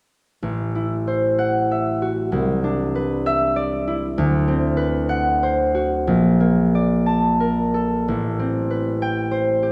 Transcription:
harp
0.43 A1
0.75 E4
1.07 C5
1.39 F#5
1.71 E5
2.02 F#4
2.32 C2
2.64 D4
2.95 B4
3.26 E5
3.56 D5
3.87 E4
4.18 D2
4.48 C4
4.77 B4
5.09 F#5
5.43 C5
5.75 F#4
6.07 A#1
6.40 A#3
6.75 D5
7.06 A5
7.40 A#4
7.74 A4
8.08 A1
8.39 C4
8.70 B4
9.02 G5
9.31 C5
9.63 G4

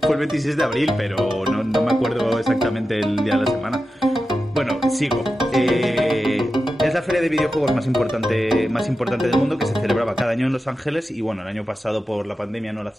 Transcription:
harpsichord
0.03 D#3 A#3 D#5
0.30 D5
0.60 C5
0.72 A#4
0.88 G#2 G#3 F5
1.18 A#2 D#5
1.31 D5
1.46 C3 C5
1.74 D#3 A#3 D#5
1.90 C4
2.05 A#3
2.20 G#3
2.32 A#3
2.46 C4
2.61 A#2 D4 F5
3.03 D#4
3.18 D4
3.32 C4
3.47 A#2 D#4 D#5
3.73 D4
4.02 C4
4.16 A#3
4.30 G#2 F4
4.56 D#4
4.70 D4
4.83 C4
5.11 A#2 A#3 D5
5.26 G#3
5.40 D3 A#3 C5
5.54 C4
5.68 F3 A#3 D5
5.83 G#3
5.97 D#3 G3 D#5
6.10 D3
6.25 C3
6.39 A#2
6.54 C3
6.67 D3
6.80 D#3 A#3 D#5
7.10 F3 D5
7.38 D#3 C5
7.53 A#4
7.68 C3 G#3 F5
7.95 A#2 D#5
8.09 D5
8.23 G#2 C5
8.51 F2 A#3 D5
8.79 G#3
9.07 G3
9.20 F3
9.33 G2 C4 A#4
9.61 G#2 A#3
9.75 G#3
9.90 A#2 G3
10.18 G#2 G#3 D5

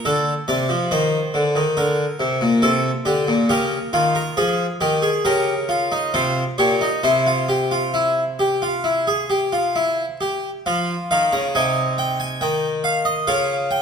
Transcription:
harpsichord
0.05 D3 A4
0.48 C3 D5
0.69 F3
0.91 D#3 C5
1.34 D3
1.55 D#3
1.77 D3 A#4
2.20 C3
2.41 A#2
2.62 C3 A4
3.05 D3 G4
3.28 A#2
3.49 C#3 G4 A#4
3.93 D#3 F4
4.15 A#4
4.37 F3 G#4
4.81 D#3 G4
5.02 G#4
5.25 C#3 G4 A#4
5.69 F4
5.92 D#4
6.14 C3 F4 C5
6.58 A#2 G4 C#5
6.81 D#4
7.03 C3 E4 C5
7.27 F4
7.49 G4
7.71 F4
7.94 E4
8.39 G4
8.62 F4
8.84 E4
9.07 G#4
9.30 G4
9.52 F4
9.76 E4
10.21 G4
10.66 F3 F4
11.11 D#3 F5
11.33 C#3 A#5
11.55 C3 D#4 G#5
11.98 G5
12.20 G#5
12.41 D#3 G5
12.84 F5
13.05 D#5
13.27 C#3 F4 F5
13.71 G5

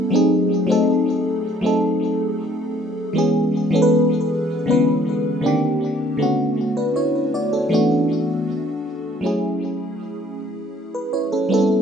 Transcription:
fm electric piano
Already playing: G3 B3 C#4 E4 A4
0.11 F#3 A3 C4 D#4
0.16 G#4
0.67 F#3 A3 C4 D#4
0.72 A4
1.61 F#3 A3 C4 D#4
1.66 A4
3.13 E3 G#3 B3 C#4
3.18 G#4
3.71 E3 G#3 B3 C#4
3.76 A4
3.82 B4
4.66 D3 G#3 B3 C#4
4.71 E3 B4
5.41 D3 A#3 C4 D4
5.46 D#3 G4
6.17 D3 A3 B3 C#4
6.22 F#4
6.77 D4 B4
6.96 E4 C#5
7.34 F#4 D5
7.53 C#4 A4
7.69 E3 A3 B3 D4
7.74 F#4
9.21 F#3 A3 C#4
9.25 E4 G#4
10.95 B4
11.13 E4 C#5
11.32 C#4 A4
11.49 G3 B3 C4 E4
11.54 A4
11.58 C#4

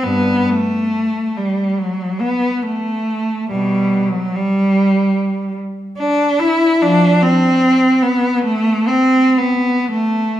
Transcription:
cello
0.03 G2 B3
0.49 A3
1.37 G3
1.79 F#3
2.20 B3
2.63 A3
3.51 B2 G3
4.08 F#3
4.36 G3
5.98 D4
6.39 E4
6.82 F3 D4
7.22 C4
8.02 B3
8.45 A3
8.88 C4
9.38 B3
9.91 A3

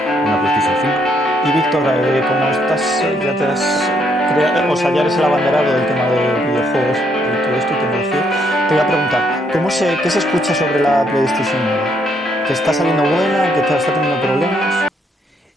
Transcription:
clean electric guitar
Already playing: C4 E4 C5
0.06 D3
0.26 F#4
0.46 A4
0.65 C4
0.85 F#4
1.05 A4
1.25 F#4
1.45 A4
1.64 D3
1.84 A3
2.03 C4
2.22 F#4
2.42 A3
2.62 C4
2.81 F#4
3.00 G3
3.21 G3
3.40 B3
3.60 D4
3.80 F#4
4.00 B3
4.19 D4
4.40 F#4
4.59 F3
4.79 F3
4.99 A3
5.18 C4
5.38 E4
5.57 A3
5.77 C4
5.96 E4
6.17 A3
6.35 D3
6.55 A3
6.74 C4
6.94 G4
7.14 A3
7.33 C4
7.54 G4
7.73 A3
7.93 G3
8.11 F#4
8.32 B4
8.52 D4
8.71 F#4
8.90 B4
9.10 F#4
9.30 C3
9.49 C3
9.69 G4
9.89 C5
9.98 D5
10.08 D#4
10.27 G4
10.48 D5
10.67 G4
10.86 A2
11.07 A2
11.27 D4
11.37 E4
11.47 C5
11.66 C4
11.86 E4
12.06 C5
12.25 E4
12.45 C5
12.65 D3
12.85 F#4
13.05 C5
13.25 C4
13.44 F#4
13.63 C5
13.83 F#4
14.03 C5
14.22 G3
14.41 E4
14.51 F#4
14.61 B4
14.81 D4

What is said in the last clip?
una PlayStation 5. Y Víctor, eh, como estás, eh, ya te has creado, o sea, ya eres el abanderado del tema de videojuegos y todo esto y tecnología, te voy a preguntar, ¿cómo se, ¿qué se escucha sobre la PlayStation nueva? ¿Que está saliendo buena? ¿Que está teniendo problemas?